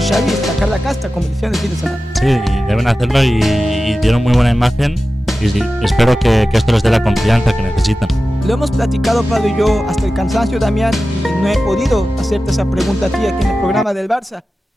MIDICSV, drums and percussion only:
0, 0, Header, 1, 2, 480
1, 0, Start_track
1, 0, Tempo, 626305
1, 447, Time_signature, 6, 3, 24, 8
1, 10598, End_track
2, 0, Start_track
2, 0, Title_t, "Drums"
2, 93, Note_on_c, 9, 38, 76
2, 169, Note_off_c, 9, 38, 0
2, 214, Note_on_c, 9, 38, 99
2, 291, Note_off_c, 9, 38, 0
2, 332, Note_on_c, 9, 38, 98
2, 409, Note_off_c, 9, 38, 0
2, 446, Note_on_c, 9, 42, 53
2, 448, Note_on_c, 9, 36, 85
2, 523, Note_off_c, 9, 42, 0
2, 524, Note_off_c, 9, 36, 0
2, 691, Note_on_c, 9, 42, 40
2, 767, Note_off_c, 9, 42, 0
2, 930, Note_on_c, 9, 42, 43
2, 1007, Note_off_c, 9, 42, 0
2, 1173, Note_on_c, 9, 42, 69
2, 1178, Note_on_c, 9, 38, 87
2, 1250, Note_off_c, 9, 42, 0
2, 1255, Note_off_c, 9, 38, 0
2, 1422, Note_on_c, 9, 42, 37
2, 1498, Note_off_c, 9, 42, 0
2, 1647, Note_on_c, 9, 42, 64
2, 1653, Note_on_c, 9, 36, 58
2, 1724, Note_off_c, 9, 42, 0
2, 1729, Note_off_c, 9, 36, 0
2, 1889, Note_on_c, 9, 42, 61
2, 1891, Note_on_c, 9, 36, 94
2, 1965, Note_off_c, 9, 42, 0
2, 1968, Note_off_c, 9, 36, 0
2, 2135, Note_on_c, 9, 42, 42
2, 2212, Note_off_c, 9, 42, 0
2, 2373, Note_on_c, 9, 42, 51
2, 2449, Note_off_c, 9, 42, 0
2, 2613, Note_on_c, 9, 42, 75
2, 2619, Note_on_c, 9, 38, 83
2, 2690, Note_off_c, 9, 42, 0
2, 2695, Note_off_c, 9, 38, 0
2, 2853, Note_on_c, 9, 42, 42
2, 2930, Note_off_c, 9, 42, 0
2, 3081, Note_on_c, 9, 42, 67
2, 3087, Note_on_c, 9, 36, 57
2, 3158, Note_off_c, 9, 42, 0
2, 3163, Note_off_c, 9, 36, 0
2, 3323, Note_on_c, 9, 42, 63
2, 3325, Note_on_c, 9, 36, 93
2, 3399, Note_off_c, 9, 42, 0
2, 3402, Note_off_c, 9, 36, 0
2, 3565, Note_on_c, 9, 42, 44
2, 3641, Note_off_c, 9, 42, 0
2, 3803, Note_on_c, 9, 42, 49
2, 3880, Note_off_c, 9, 42, 0
2, 4043, Note_on_c, 9, 42, 78
2, 4049, Note_on_c, 9, 38, 94
2, 4120, Note_off_c, 9, 42, 0
2, 4125, Note_off_c, 9, 38, 0
2, 4288, Note_on_c, 9, 42, 39
2, 4365, Note_off_c, 9, 42, 0
2, 4518, Note_on_c, 9, 42, 64
2, 4523, Note_on_c, 9, 36, 59
2, 4594, Note_off_c, 9, 42, 0
2, 4600, Note_off_c, 9, 36, 0
2, 4763, Note_on_c, 9, 36, 85
2, 4764, Note_on_c, 9, 42, 61
2, 4840, Note_off_c, 9, 36, 0
2, 4841, Note_off_c, 9, 42, 0
2, 5008, Note_on_c, 9, 42, 39
2, 5013, Note_on_c, 9, 38, 30
2, 5085, Note_off_c, 9, 42, 0
2, 5090, Note_off_c, 9, 38, 0
2, 5244, Note_on_c, 9, 42, 49
2, 5320, Note_off_c, 9, 42, 0
2, 5486, Note_on_c, 9, 42, 77
2, 5491, Note_on_c, 9, 38, 90
2, 5562, Note_off_c, 9, 42, 0
2, 5568, Note_off_c, 9, 38, 0
2, 5730, Note_on_c, 9, 42, 37
2, 5807, Note_off_c, 9, 42, 0
2, 5963, Note_on_c, 9, 42, 65
2, 5966, Note_on_c, 9, 36, 60
2, 6040, Note_off_c, 9, 42, 0
2, 6043, Note_off_c, 9, 36, 0
2, 6206, Note_on_c, 9, 36, 96
2, 6206, Note_on_c, 9, 42, 65
2, 6282, Note_off_c, 9, 42, 0
2, 6283, Note_off_c, 9, 36, 0
2, 6451, Note_on_c, 9, 42, 42
2, 6528, Note_off_c, 9, 42, 0
2, 6686, Note_on_c, 9, 42, 50
2, 6763, Note_off_c, 9, 42, 0
2, 6929, Note_on_c, 9, 42, 83
2, 6935, Note_on_c, 9, 38, 92
2, 7006, Note_off_c, 9, 42, 0
2, 7011, Note_off_c, 9, 38, 0
2, 7176, Note_on_c, 9, 42, 41
2, 7253, Note_off_c, 9, 42, 0
2, 7403, Note_on_c, 9, 42, 60
2, 7411, Note_on_c, 9, 36, 61
2, 7480, Note_off_c, 9, 42, 0
2, 7487, Note_off_c, 9, 36, 0
2, 7648, Note_on_c, 9, 42, 66
2, 7650, Note_on_c, 9, 36, 96
2, 7724, Note_off_c, 9, 42, 0
2, 7726, Note_off_c, 9, 36, 0
2, 7894, Note_on_c, 9, 42, 40
2, 7898, Note_on_c, 9, 38, 30
2, 7970, Note_off_c, 9, 42, 0
2, 7975, Note_off_c, 9, 38, 0
2, 8127, Note_on_c, 9, 42, 49
2, 8203, Note_off_c, 9, 42, 0
2, 8369, Note_on_c, 9, 42, 76
2, 8374, Note_on_c, 9, 38, 96
2, 8445, Note_off_c, 9, 42, 0
2, 8451, Note_off_c, 9, 38, 0
2, 8616, Note_on_c, 9, 42, 42
2, 8693, Note_off_c, 9, 42, 0
2, 8840, Note_on_c, 9, 42, 63
2, 8848, Note_on_c, 9, 36, 71
2, 8917, Note_off_c, 9, 42, 0
2, 8924, Note_off_c, 9, 36, 0
2, 9083, Note_on_c, 9, 42, 66
2, 9086, Note_on_c, 9, 36, 105
2, 9159, Note_off_c, 9, 42, 0
2, 9163, Note_off_c, 9, 36, 0
2, 9327, Note_on_c, 9, 42, 48
2, 9404, Note_off_c, 9, 42, 0
2, 9565, Note_on_c, 9, 42, 55
2, 9642, Note_off_c, 9, 42, 0
2, 9806, Note_on_c, 9, 42, 78
2, 9811, Note_on_c, 9, 38, 95
2, 9882, Note_off_c, 9, 42, 0
2, 9888, Note_off_c, 9, 38, 0
2, 10052, Note_on_c, 9, 42, 40
2, 10129, Note_off_c, 9, 42, 0
2, 10278, Note_on_c, 9, 42, 67
2, 10283, Note_on_c, 9, 36, 65
2, 10355, Note_off_c, 9, 42, 0
2, 10359, Note_off_c, 9, 36, 0
2, 10598, End_track
0, 0, End_of_file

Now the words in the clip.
Xavi sacar la casta como le hicieron el fin de semana. Sí, y deben hacerlo y, y dieron muy buena imagen. Y sí, espero que, que esto les dé la confianza que necesitan. Lo hemos platicado Pablo y yo hasta el cansancio, Damián, y no he podido hacerte esa pregunta a ti aquí en el programa del Barça.